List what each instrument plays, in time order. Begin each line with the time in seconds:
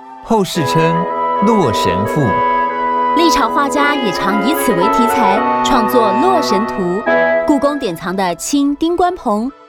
0.54 bassoon E2, french horn B3, clarinet G#4, oboe G#4, flute B5
0.96 oboe D#5
1.09 french horn B3, clarinet G#4, oboe E5, flute B5
1.36 oboe C#5
1.63 bassoon D#2, french horn B3, clarinet A4, oboe D#5, flute B5
2.05 oboe C#5
2.17 bassoon E2, french horn B3, clarinet G#4, oboe C#5, flute B5
2.69 french horn B3, clarinet G#4, oboe B4, flute B5
3.75 bassoon F2, french horn C#4, clarinet G#4, oboe G#4, flute B5
4.16 oboe D#5
4.29 french horn C#4, clarinet G#4, oboe F5, flute B5
4.56 oboe C#5
4.69 oboe D#5
4.82 bassoon F#2, french horn C#4, clarinet A4, oboe E5, flute A5
5.10 oboe F#5
5.36 bassoon B2, french horn B3, clarinet F#4, oboe D#5, flute A5
5.92 french horn B3, clarinet F#4, oboe D#5, flute A5
6.35 oboe E5
6.48 french horn B3, clarinet F#4, oboe D#5, flute A5
7.06 bassoon E2, french horn B3, clarinet E4, flute E5, oboe G#5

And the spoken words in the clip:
后世称《洛神赋》。历朝画家也常以此为题材创作《洛神图》。故宫典藏的清丁官鹏